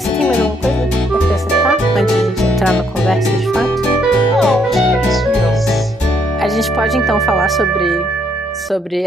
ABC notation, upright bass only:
X:1
M:4/4
L:1/8
Q:"Swing" 1/4=204
K:D
V:1 name="Upright bass" clef=bass
D,,4 B,,,4 | E,,4 A,,,4 | B,,,4 A,,,4 | E,,,4 A,,,4 |
B,,,4 A,,,4 | D,,8- | D,,8 |]